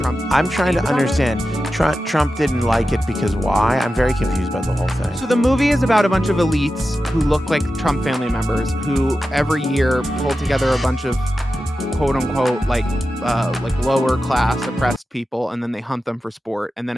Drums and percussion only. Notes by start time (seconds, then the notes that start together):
0.03 kick, closed hi-hat, cabasa
0.19 cabasa
0.31 cabasa
0.45 closed hi-hat, cabasa
0.58 clap, closed hi-hat, cabasa
0.72 closed hi-hat, cabasa
0.86 cabasa
0.99 closed hi-hat, cabasa
1.11 kick, closed hi-hat, cabasa
1.27 closed hi-hat, cabasa
1.40 cabasa
1.54 cabasa
1.66 clap, closed hi-hat, cabasa
1.81 cabasa
1.93 cabasa
2.08 cabasa
2.19 kick, closed hi-hat, cabasa
2.35 cabasa
2.47 cabasa
2.61 closed hi-hat, cabasa
2.74 clap, closed hi-hat, cabasa
2.88 closed hi-hat, cabasa
3.01 kick, cabasa
3.15 closed hi-hat, cabasa
3.28 kick, closed hi-hat, cabasa
3.42 closed hi-hat, cabasa
3.55 cabasa
3.70 cabasa
3.81 clap, closed hi-hat, cabasa
3.97 cabasa
4.09 cabasa
4.24 cabasa
4.35 kick, closed hi-hat, cabasa
4.51 cabasa
4.63 cabasa
4.77 closed hi-hat, cabasa
4.90 clap, closed hi-hat, cabasa
5.04 closed hi-hat, cabasa
5.17 cabasa
5.31 closed hi-hat, cabasa
5.44 kick, closed hi-hat, cabasa
5.58 closed hi-hat, cabasa
5.72 cabasa
5.86 cabasa
5.98 clap, closed hi-hat, cabasa
6.13 cabasa
6.26 cabasa
6.41 cabasa
6.52 kick, closed hi-hat, cabasa
6.68 cabasa
6.80 cabasa
6.94 closed hi-hat, cabasa
7.06 clap, closed hi-hat, cabasa
7.21 closed hi-hat, cabasa
7.33 kick, cabasa
7.48 closed hi-hat, cabasa
7.60 kick, closed hi-hat, cabasa
7.75 closed hi-hat, cabasa
7.88 cabasa
8.03 cabasa
8.14 clap, closed hi-hat, cabasa
8.30 cabasa
8.42 cabasa
8.57 cabasa
8.68 kick, closed hi-hat, cabasa
8.83 closed hi-hat, cabasa
8.96 cabasa
9.10 closed hi-hat, cabasa
9.23 clap, closed hi-hat, cabasa
9.37 closed hi-hat, cabasa
9.50 cabasa
9.64 closed hi-hat, cabasa
9.76 kick, closed hi-hat, cabasa
9.91 closed hi-hat, cabasa
10.04 cabasa
10.18 closed hi-hat, cabasa
10.31 clap, closed hi-hat, cabasa
10.45 closed hi-hat, cabasa
10.59 cabasa
10.72 closed hi-hat, cabasa
10.85 kick, closed hi-hat, cabasa
11.00 cabasa
11.13 cabasa
11.26 closed hi-hat, cabasa
11.39 clap, closed hi-hat, cabasa
11.53 closed hi-hat, cabasa
11.66 kick, cabasa
11.80 closed hi-hat, cabasa
11.93 kick, closed hi-hat, cabasa
12.07 closed hi-hat, cabasa
12.21 cabasa
12.35 cabasa
12.47 clap, closed hi-hat, cabasa
12.62 cabasa
12.75 cabasa
12.89 cabasa
13.01 kick, closed hi-hat, cabasa
13.16 cabasa
13.29 cabasa
13.42 closed hi-hat, cabasa
13.55 clap, closed hi-hat, cabasa
13.70 closed hi-hat, cabasa
13.83 cabasa
13.96 closed hi-hat, cabasa
14.09 kick, closed hi-hat, cabasa
14.23 closed hi-hat, cabasa
14.36 cabasa
14.51 cabasa
14.63 clap, closed hi-hat, cabasa
14.78 cabasa
14.91 cabasa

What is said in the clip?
Trump I'm trying to complained about it. understand. Trump Trump didn't like it because why? I'm very confused about the whole thing. So the movie is about a bunch of elites who look like Trump family members who every year pull together a bunch of quote unquote like uh like lower class oppressed people and then they hunt them for sport and then